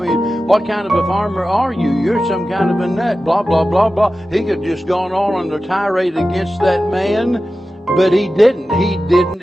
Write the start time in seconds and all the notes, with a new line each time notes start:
Already playing: F2 G3 A#3 D#4 G4 D#5 G5
0.07 G3 A#3 D#4 A#4 A#5
0.90 F2 C#5 C#6
1.76 F3 A#3 F4
2.15 A#4 A#5
2.57 F3 A#3 F4 G4 G5
3.46 F2 G#4 G#5
4.37 G#3 C4 D#4
5.27 G#3 C4 D#4
6.16 F2 F4 F5
6.60 G#4 G#5
7.04 G#3 C4 F4
7.87 G#3 C4 F4 C5 C6
8.70 F2 A#4 A#5
9.13 C5 C6